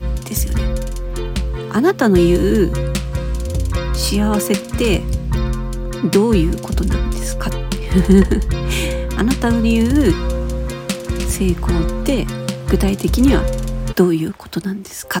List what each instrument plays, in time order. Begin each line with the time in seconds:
Already playing: 808-style bass A1, synth keys C3 A3 F4
0.00 synth keys C5
0.17 closed hi-hat
0.22 closed hi-hat
0.27 closed hi-hat
0.32 closed hi-hat
0.37 808-style bass C2, kick, closed hi-hat
0.42 closed hi-hat
0.47 closed hi-hat
0.52 synth keys C3 A3, closed hi-hat
0.57 808-style bass F1, synth keys F4 C5, kick, closed hi-hat
0.76 closed hi-hat
0.82 closed hi-hat
0.87 closed hi-hat
0.92 closed hi-hat
0.96 closed hi-hat
1.14 synth keys C3 A3 F4, closed hi-hat
1.18 synth keys A4
1.36 kick, snare
1.54 synth keys C3 A3 F4
1.58 synth keys A4
2.13 808-style bass A#1, synth keys C#3 A#3 F4, kick, closed hi-hat, crash
2.18 synth keys C5
2.35 closed hi-hat
2.55 closed hi-hat
2.73 synth keys C#3 A#3 F4, closed hi-hat
2.77 synth keys C5
2.95 snare, closed hi-hat
3.13 808-style bass A#1, synth keys C#3 A#3 F4, kick, closed hi-hat
3.17 synth keys C5
3.35 closed hi-hat
3.40 closed hi-hat
3.45 808-style bass F2, closed hi-hat
3.50 closed hi-hat
3.55 808-style bass F2, kick, closed hi-hat
3.60 closed hi-hat
3.65 closed hi-hat
3.70 synth keys C#3 A#3, closed hi-hat
3.74 808-style bass A#1, synth keys F4 C5, kick, closed hi-hat
3.94 closed hi-hat
4.14 closed hi-hat
4.32 synth keys C#3 A#3 F4, closed hi-hat
4.36 synth keys C5
4.54 snare, closed hi-hat
4.59 closed hi-hat
4.65 closed hi-hat
4.69 synth keys C#3 A#3, closed hi-hat
4.74 808-style bass A#1, synth keys F4 C5, kick, closed hi-hat
4.80 snare, closed hi-hat
4.87 closed hi-hat
4.94 808-style bass A#1, kick, closed hi-hat
5.13 808-style bass A#1, kick, closed hi-hat
5.32 808-style bass F1, synth keys C3 A3 F4, kick, closed hi-hat
5.36 synth keys C5
5.53 closed hi-hat
5.73 closed hi-hat
5.91 synth keys C3 A3 F4, closed hi-hat
5.95 synth keys C5
6.13 snare, closed hi-hat
6.30 808-style bass A1, synth keys C3 A3 F4, kick, closed hi-hat
6.35 synth keys C5
6.53 closed hi-hat
6.58 closed hi-hat
6.63 closed hi-hat
6.68 closed hi-hat
6.72 808-style bass C2, kick, closed hi-hat
6.78 closed hi-hat
6.83 closed hi-hat
6.88 synth keys C3 A3, closed hi-hat
6.92 808-style bass F1, synth keys F4 C5, kick, closed hi-hat
7.12 closed hi-hat
7.17 closed hi-hat
7.23 closed hi-hat
7.27 closed hi-hat
7.32 closed hi-hat
7.49 synth keys C3 A3 F4, closed hi-hat
7.54 synth keys A4
7.72 snare, closed hi-hat
7.89 808-style bass F1, synth keys C3 A3 F4, kick, closed hi-hat
7.94 synth keys A4
7.98 closed hi-hat
8.05 closed hi-hat
8.11 808-style bass F1, kick, closed hi-hat
8.18 808-style bass F1, kick, cross-stick, closed hi-hat
8.25 closed hi-hat
8.31 808-style bass F1, kick, closed hi-hat
8.42 closed hi-hat
8.49 808-style bass A#1, synth keys C#3 A#3 F4, kick, closed hi-hat
8.54 synth keys C5
8.71 closed hi-hat
8.91 closed hi-hat
9.09 synth keys C#3 A#3 F4, closed hi-hat
9.13 synth keys C5
9.31 snare, closed hi-hat
9.48 808-style bass A#1, synth keys C#3 A#3 F4, kick, closed hi-hat
9.53 synth keys C5
9.70 closed hi-hat
9.76 closed hi-hat
9.81 808-style bass F2, closed hi-hat
9.85 closed hi-hat
9.90 808-style bass F2, kick, closed hi-hat
9.95 closed hi-hat
10.01 closed hi-hat
10.05 synth keys C#3 A#3, closed hi-hat
10.10 808-style bass A#1, synth keys F4 C5, kick, closed hi-hat
10.30 closed hi-hat
10.50 closed hi-hat
10.67 synth keys C#3 A#3 F4, closed hi-hat
10.72 synth keys C5
10.89 snare, closed hi-hat
10.95 closed hi-hat
11.00 closed hi-hat
11.05 synth keys C#3 A#3, closed hi-hat
11.09 808-style bass A#1, synth keys F4 C5, kick, closed hi-hat
11.16 snare, closed hi-hat
11.23 closed hi-hat
11.29 808-style bass A#1, kick, closed hi-hat
11.49 808-style bass A#1, kick, closed hi-hat
11.67 808-style bass F1, synth keys C3 A3 F4, kick, closed hi-hat
11.72 synth keys C5
11.89 closed hi-hat
12.09 closed hi-hat
12.27 synth keys C3 A3 F4, closed hi-hat
12.31 synth keys C5
12.48 snare, closed hi-hat
12.66 808-style bass A1, synth keys C3 A3 F4, kick, closed hi-hat
12.71 synth keys C5
12.88 closed hi-hat
12.94 closed hi-hat
12.99 closed hi-hat
13.03 closed hi-hat
13.08 808-style bass C2, kick, closed hi-hat
13.13 closed hi-hat
13.19 closed hi-hat
13.23 synth keys C3 A3, closed hi-hat
13.28 808-style bass F1, synth keys F4 C5, kick, closed hi-hat
13.48 closed hi-hat
13.53 closed hi-hat
13.58 closed hi-hat
13.63 closed hi-hat
13.68 closed hi-hat
13.85 synth keys C3 A3 F4, closed hi-hat
13.90 synth keys A4